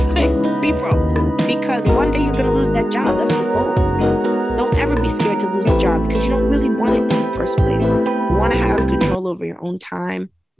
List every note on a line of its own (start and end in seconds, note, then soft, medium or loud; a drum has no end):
0.00 0.33 C#2 loud
0.00 1.96 C#3 medium
0.00 0.44 E3 medium
0.00 0.18 G#3 medium
0.00 0.44 B3 medium
0.00 5.63 B3 medium
0.00 0.19 C#4 medium
0.00 0.21 D#4 medium
0.00 0.45 D#4 medium
0.00 0.22 E4 medium
0.00 0.23 B4 loud
0.00 1.69 D#5 medium
0.00 1.69 B5 medium
0.18 1.38 G#3 medium
0.18 1.38 C#4 medium
0.18 1.39 D#4 medium
0.18 1.40 E4 medium
0.23 1.40 B4 loud
0.44 3.29 B3 medium
0.44 1.38 D#4 medium
0.44 closed hi-hat medium
0.68 0.77 D#2 medium
0.91 1.29 D#2 loud
0.91 kick medium
1.16 cross-stick medium
1.39 3.30 D#4 medium
1.39 snare loud
1.39 closed hi-hat medium
1.85 2.80 G#1 loud
1.85 2.81 G#3 medium
1.85 2.33 G#3 medium
1.85 2.81 B3 medium
1.85 2.82 D#4 medium
1.85 2.82 F#4 medium
1.85 5.64 G#4 medium
1.85 5.63 F#5 medium
1.85 5.64 A#5 medium
1.85 kick loud
1.89 2.83 A#4 loud
2.34 5.67 G#3 medium
2.34 closed hi-hat medium
3.04 3.16 F#1 soft
3.04 3.73 G#3 medium
3.04 3.73 B3 medium
3.04 3.74 D#4 medium
3.04 3.74 F#4 medium
3.09 3.75 C#5 medium
3.29 4.24 B3 medium
3.29 3.76 F#4 medium
3.29 4.24 A#4 medium
3.29 snare loud
3.29 closed hi-hat medium
3.54 3.63 F#1 medium
3.77 4.14 F#1 loud
3.77 4.24 F#4 medium
3.77 kick loud
3.77 closed hi-hat medium
3.99 5.19 G#3 medium
3.99 5.19 B3 medium
3.99 5.20 D#4 medium
3.99 5.21 F#4 medium
4.03 5.21 A#4 loud
4.24 6.18 B3 medium
4.24 5.77 F#4 medium
4.24 5.18 A#4 medium
4.24 closed hi-hat medium
4.49 4.58 A#1 medium
4.72 5.10 A#1 loud
4.72 kick medium
4.97 cross-stick medium
5.20 5.77 A#4 medium
5.20 snare loud
5.20 closed hi-hat medium
5.65 6.61 A1 loud
5.65 6.62 A3 loud
5.65 6.14 A3 medium
5.65 6.62 C4 medium
5.65 9.15 C4 medium
5.65 6.63 E4 medium
5.65 6.63 G4 medium
5.65 9.15 A4 medium
5.65 9.15 G5 medium
5.65 9.15 B5 medium
5.65 kick loud
5.70 6.64 B4 loud
6.15 9.15 A3 medium
6.15 closed hi-hat medium
6.84 6.96 A1 soft
6.84 7.53 A3 medium
6.84 6.93 B3 medium
6.84 7.55 E4 medium
6.84 7.55 G4 medium
6.89 7.57 C4 medium
6.89 7.56 B4 medium
7.10 8.05 C4 medium
7.10 7.57 G4 medium
7.10 8.07 B4 medium
7.10 snare loud
7.10 closed hi-hat medium
7.35 7.44 A1 soft
7.58 7.95 A1 medium
7.58 8.05 G4 medium
7.58 kick loud
7.58 closed hi-hat medium
7.80 9.00 A3 medium
7.80 9.00 C4 medium
7.80 9.01 E4 medium
7.80 9.01 G4 medium
7.84 9.02 B4 loud
8.06 9.15 C4 medium
8.06 9.15 G4 medium
8.06 9.01 B4 medium
8.06 closed hi-hat medium
8.30 8.48 C2 loud
8.54 8.72 B1 medium
8.77 8.96 C2 medium
8.77 cross-stick loud
9.01 9.15 G1 loud
9.01 9.15 B4 medium
9.01 snare loud
9.01 closed hi-hat medium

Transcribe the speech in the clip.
like be broke. Because one day you're gonna lose that job. That's the goal. Don't ever be scared to lose the job because you don't really want it in the first place. You want to have control over your own time.